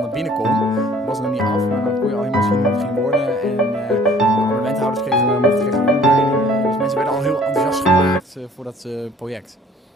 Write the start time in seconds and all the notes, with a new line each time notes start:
Already playing: D5
0.13 C#4 E5
0.29 A5
0.44 A2 A5
0.61 A4
0.77 C#4 C#5
0.93 E5
1.08 A4
1.24 C#5
1.39 G#2 B5
1.55 B4
1.71 B3 E5
1.86 B4
2.02 G#3
2.17 E5
2.34 G#2 B5
2.51 B4
2.65 B3 D5
2.80 E5
2.97 B4
3.13 D5
3.28 B4
3.43 G#3
3.59 D5
3.74 E5
3.90 G#3 B4
4.05 D5
4.20 A2 A5
4.38 A4
4.50 A3 C#5
4.66 E5
4.82 A4
4.96 C#5
5.11 B2 G#5
5.27 G#4
5.44 G#3 D5
5.60 G#4
5.73 B3 D4
5.88 D5
6.03 C#3 A5
6.18 A4
6.32 A3 C#5
6.49 E5
6.65 A4
6.80 C#5
6.97 A4
7.11 C#4
7.25 C#5
7.41 E5
7.56 C#4 A4
7.72 C#5
7.85 F#2 A5
7.99 A4
8.15 A3 C#5